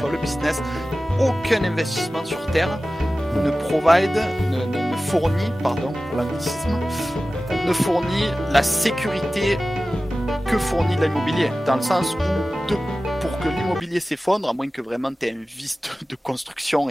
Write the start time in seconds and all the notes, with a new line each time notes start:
Already playing: D2
0.05 D3 B3 D4 F#4, high bongo, high conga, high timbale
0.23 C2 D3 D4 F#4, high bongo, low bongo, high conga, high timbale, short guiro, claves
0.40 C4, high bongo, high conga, high timbale, short guiro
0.57 B2 B3 B4, high bongo, high conga, long guiro
0.75 E3 E4 G4, high bongo, high conga, high timbale
0.92 E4, high bongo, high conga, high timbale, short guiro, claves
1.09 G2 B2 B3 B4, high conga, short guiro
1.27 E4, high bongo, high conga, high timbale, long guiro
1.44 G2 E3 E4 G4, high bongo, high conga, high timbale, claves
1.61 A2, high bongo, low bongo, high conga, short guiro
1.78 C3 C4 C5, high bongo, high conga, high timbale, short guiro
1.96 E3 E4 F#4 G4, high bongo, high conga, high timbale, long guiro, claves
2.14 E3 E4 G4, high bongo, high conga
2.30 D4, high bongo, high conga, high timbale, short guiro
2.47 E2 C3 C4 C5, low conga, high timbale, short guiro, claves
2.65 D4, high bongo, high conga, low conga, long guiro
2.83 E3 E4 G4, high bongo, high conga, high timbale
3.00 D2 E3 E4 G4, high bongo, low bongo, high conga, high timbale, short guiro, claves
3.17 D4, high bongo, high timbale, short guiro
3.35 D3 D4 D5, high bongo, high conga, long guiro
3.52 F#3 F#4 A4, high bongo, high conga, high timbale
3.69 F#4, high bongo, high conga, high timbale, short guiro, claves
3.86 F#2 D3 D4 D5, short guiro
4.04 F#4, high bongo, high conga, high timbale, long guiro
4.21 F#2 F#3 F#4 A4, high bongo, high conga, high timbale, claves
4.38 G2, high bongo, low bongo, high conga, short guiro
4.56 B2 B3 B4, high bongo, high conga, high timbale, short guiro
4.73 D3 D4 F#4, high bongo, high conga, high timbale, long guiro, claves
4.90 D3 D4 E4 F#4, high bongo, high conga
5.07 D4, high bongo, high conga, high timbale, short guiro
5.24 G2 B2 B3 D4 B4, low conga, high timbale, short guiro, claves
5.43 high bongo, high conga, long guiro
5.59 D3 D4 F#4, high bongo, high conga, high timbale
5.77 E2 D3 D4 F#4, high bongo, low bongo, high conga, high timbale, low timbale, short guiro, claves
5.94 C4, high bongo, high conga, high timbale, short guiro
6.11 B2 B3 D4 B4, high bongo, high conga, long guiro
6.29 D3 D4 E4, high bongo, high conga, high timbale
6.46 E4, high bongo, high conga, high timbale, short guiro, claves
6.63 E2 B2 B3 B4, high conga, short guiro
6.80 E4, high bongo, high conga, high timbale, long guiro
6.98 B1 D3 D4 E4, high bongo, high conga, high timbale, claves
7.15 A1, high bongo, low bongo, high conga, low timbale, short guiro
7.33 C3 C4 C5, high bongo, high conga, high timbale, short guiro
7.50 E3 E4 F#4 G4, high bongo, high conga, high timbale, claves
7.68 E3 E4 G4, high bongo, high conga
7.85 high bongo, high conga, high timbale, short guiro
8.02 C2 C3 C4 C5, low conga, high timbale, short guiro, claves
8.19 D4, high bongo, high conga, low conga, long guiro
8.37 E3 E4 G4, high bongo, high conga, high timbale
8.54 D2 E3 E4 G4, high bongo, low bongo, high conga, high timbale, low timbale, short guiro, claves
8.71 D4, high bongo, high conga, high timbale, short guiro
8.89 C3 C4 C5, high bongo, high conga, long guiro
9.06 F#3 D4 F#4 A4, high bongo, high conga, high timbale
9.23 high bongo, high conga, high timbale, short guiro, claves
9.41 A1 C3 C4 E4 C5, high bongo, high conga, short guiro
9.58 F#4, high conga, high timbale, long guiro
9.75 F#3 F#4 A4, low bongo, high conga, high timbale, claves
9.93 G1, low bongo, high conga, short guiro
10.10 B2 B3 B4, low bongo, high conga, high timbale, short guiro
10.27 D4, cowbell, high conga, low agogo, long guiro, claves
10.45 B2 B3 G4 B4, high conga
10.62 cowbell, high conga, low agogo, short guiro
10.79 G2 D3 D4 F#4 G4, cowbell, low conga, low agogo, short guiro, claves
10.97 G4, cowbell, high conga, long guiro
11.14 B2 B3 E4 B4, high conga, low agogo
11.31 A2 D3 D4 G4, cowbell, high conga, low timbale, low agogo, short guiro, claves
11.49 D4, high conga, short guiro
11.67 B2 B3 B4, cowbell, high conga, low agogo, long guiro
11.84 C4, high conga, low agogo
12.01 E3 E4 A4, cowbell, high conga, low agogo, short guiro, claves
12.18 E2 D4, high conga, short guiro
12.36 E3 E4 A4, cowbell, high conga, low agogo, long guiro
12.53 D2 E3 C4 E4 A4, high conga, low agogo, claves
12.70 C2 B3, cowbell, high conga, low timbale, short guiro
12.87 G3 G4, cowbell, high conga, low agogo, short guiro
13.05 D4, cowbell, high conga, low agogo, long guiro, claves
13.23 C3 C4 C5, high conga
13.40 F#4, cowbell, high conga, low agogo, short guiro
13.56 G2 G3 G4, cowbell, low conga, low agogo, short guiro, claves
13.74 G4, cowbell, high conga, long guiro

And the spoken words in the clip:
soit le business, aucun investissement sur terre Hmm. ne provide, ne, ne, ne fournit, pardon pour l'anglicisme, Ah, ne fournit la sécurité que fournit l'immobilier, dans le sens où de pour que l'immobilier s'effondre, à moins que vraiment tu aies un vice de, de construction